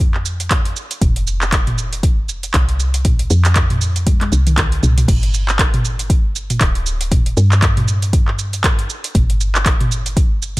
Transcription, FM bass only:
0.00 0.73 F2 loud
1.01 2.51 F1 loud
2.54 3.27 C2 medium
3.30 4.31 F2 loud
4.32 4.80 C2 loud
4.83 5.05 C2 loud
5.08 6.58 G1 loud
6.61 7.34 D1 medium
7.37 8.87 G2 loud
9.15 10.60 G1 loud

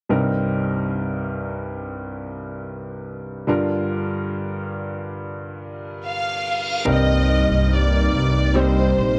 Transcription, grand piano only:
0.09 3.44 C2 soft
0.09 3.45 G2 soft
0.09 3.44 G3 soft
0.09 3.44 C4 soft
0.09 3.44 D#4 soft
0.09 3.45 A#4 medium
3.47 6.82 G2 soft
3.47 6.82 D3 soft
3.47 6.82 G3 soft
3.47 6.82 D4 soft
3.47 6.83 F4 soft
3.47 6.83 A#4 medium
6.85 8.09 G2 soft
6.85 8.46 G3 medium
6.85 8.46 C4 soft
6.85 8.47 D#4 soft
6.85 8.47 A#4 medium
8.54 9.18 G3 medium
8.54 9.18 C4 soft
8.54 9.18 D#4 soft
8.54 9.18 G4 medium

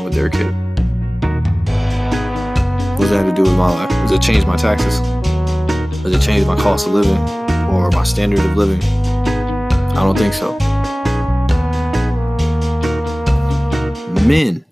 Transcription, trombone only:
0.00 0.29 F#3 medium
1.68 3.02 B3 loud
3.00 3.45 D#4 loud
3.44 4.33 C#4 loud
4.34 5.19 B3 loud
5.22 5.82 F#3 medium
6.13 7.05 G#3 medium
7.04 8.37 A#3 loud
8.82 10.05 B3 loud
10.09 10.17 E4 medium
10.16 10.60 D#4 loud
10.61 11.45 C#4 loud
11.49 12.19 B3 loud
12.17 14.39 A#3 medium

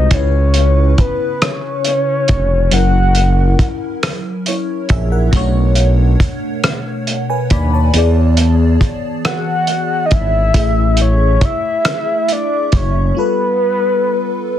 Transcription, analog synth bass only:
0.12 0.94 C#2 loud
0.99 1.07 F1 soft
2.30 2.69 F1 medium
2.72 3.55 F#1 loud
3.60 3.68 A#1 soft
4.90 5.29 A#1 medium
5.33 6.16 B1 loud
6.21 6.29 D#2 soft
7.51 7.90 D#2 medium
7.95 8.77 E2 loud
8.81 8.90 G#1 soft
10.12 10.51 G#1 medium
10.55 11.38 A1 loud
11.42 11.50 F#1 soft
12.73 13.12 F#1 medium

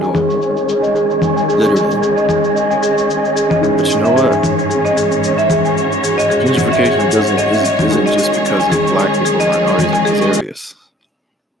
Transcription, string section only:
0.00 3.59 D#3 medium
0.00 3.59 G#3 medium
0.00 10.41 C#4 medium
0.00 5.73 G#4 medium
0.00 1.46 C#5 medium
1.48 3.60 D#5 medium
3.63 7.88 G#2 medium
3.63 7.88 E3 medium
3.63 10.02 C#5 medium
5.77 7.89 F#4 medium
7.92 10.41 D#3 medium
7.92 10.41 G#3 medium
7.92 10.41 G#4 medium
10.06 10.41 D#5 medium

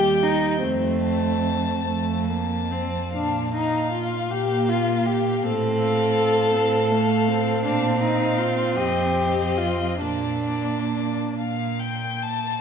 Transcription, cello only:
0.00 0.49 D#2 medium
0.63 1.70 F2 medium
1.85 2.99 F2 soft
3.14 4.18 A#2 medium
4.31 5.30 A#2 medium
5.43 6.41 A2 medium
6.54 7.52 A2 medium
7.65 8.63 A#2 medium
8.76 9.86 F2 medium
10.01 11.19 A#2 medium
11.35 12.50 A#2 soft

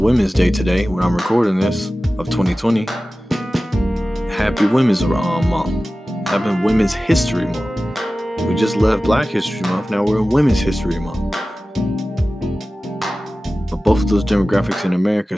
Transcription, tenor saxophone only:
3.31 3.75 B3 medium
3.73 4.57 A#3 medium
4.57 5.01 D4 loud
5.00 5.84 D#4 loud
6.27 7.13 F4 loud
7.12 7.54 D#4 loud
7.54 7.93 C4 medium
7.96 9.61 A#3 medium

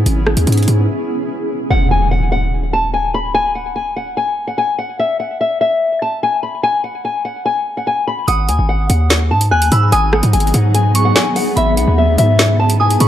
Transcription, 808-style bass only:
0.06 0.36 G#1 loud
0.37 0.47 D#2 loud
0.47 0.67 G#2 loud
0.68 0.87 G#2 loud
8.28 8.50 G#1 loud
8.48 8.58 D#2 loud
8.59 8.88 G#1 loud
8.90 9.32 D#2 loud
9.31 9.53 G#2 loud
9.51 9.71 D#2 loud
9.72 9.91 G#2 loud
9.92 10.22 G#1 loud
10.23 10.33 G#2 loud
10.33 10.53 G#1 loud
10.54 11.13 G#2 loud
11.57 11.79 G#1 loud
11.77 11.87 B1 loud
11.88 12.17 D#2 loud
12.18 12.97 G#2 loud
13.01 13.07 G#2 loud

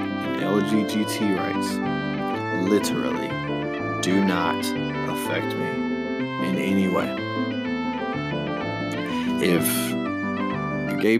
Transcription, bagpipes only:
0.01 0.15 G4 medium
0.01 0.05 A4 medium
0.15 0.24 G4 medium
0.24 0.38 E4 medium
0.38 0.70 F4 medium
0.70 0.90 C5 medium
0.70 0.73 D5 medium
0.90 1.22 B4 medium
1.22 1.37 A4 medium
1.37 1.55 G4 medium
1.55 1.67 B4 medium
1.67 1.86 A4 medium
1.67 1.70 D5 medium
1.86 2.14 G4 loud
2.14 2.18 A4 medium
2.18 2.30 G4 medium
2.30 2.35 B4 medium
2.35 2.67 A4 medium
2.67 2.81 C5 medium
2.81 3.11 B4 medium
3.11 3.30 A4 medium
3.11 3.15 D5 medium
3.30 3.44 C5 loud
3.44 3.63 B4 medium
3.44 3.48 D5 medium
3.63 3.74 D5 medium
3.74 4.06 D5 loud
3.74 3.77 E5 loud
4.06 4.11 E5 medium
4.11 4.23 A4 medium
4.23 4.27 D5 loud
4.27 4.61 B4 loud
4.61 4.76 C5 medium
4.76 4.90 B4 loud
4.90 4.94 D5 medium
4.94 5.06 A4 medium
5.06 5.26 B4 medium
5.06 5.10 D5 medium
5.26 6.20 A4 medium
6.20 6.53 C5 medium
6.53 6.70 B4 medium
6.70 6.99 C5 medium
6.99 7.18 E5 medium
6.99 7.03 F#5 medium
7.18 7.51 C5 loud
7.51 7.65 B4 medium
7.65 7.93 A4 medium
7.93 7.98 B4 medium
7.98 8.13 G4 medium
8.13 8.31 A4 medium
8.31 8.47 B4 medium
8.47 8.57 G4 medium
8.57 8.94 A4 medium
8.57 8.60 B4 medium
8.94 9.05 C5 medium
9.05 9.23 B4 medium
9.05 9.09 D5 medium
9.23 9.27 D5 medium
9.27 9.42 B4 medium
9.42 9.54 D5 medium
9.54 9.58 F#5 medium
9.58 9.87 E5 medium
9.87 10.06 E5 medium
9.87 9.90 F#5 medium
10.06 10.37 D5 loud
10.37 10.50 C5 medium
10.37 10.40 E5 medium
10.50 10.55 E5 loud
10.55 10.89 D5 loud
10.89 10.99 F5 medium
10.99 11.03 G5 loud

